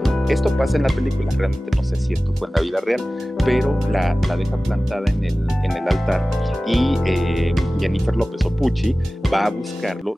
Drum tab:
HH |xxxxxxxxxxxxxxxx|xxxxxxxxxxxxxxxx|xxxxxxxxxxxxxxox|
SD |----r-------r---|----r-------r---|----r-------r---|
BD |o---o---o---o---|o---o---o---o---|o---o---o---o---|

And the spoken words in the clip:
¿no? Esto pasa en la película, realmente no sé si esto fue en la vida real, pero la, la deja plantada en el, en el altar y eh, Jennifer López o Pucci va a buscarlo,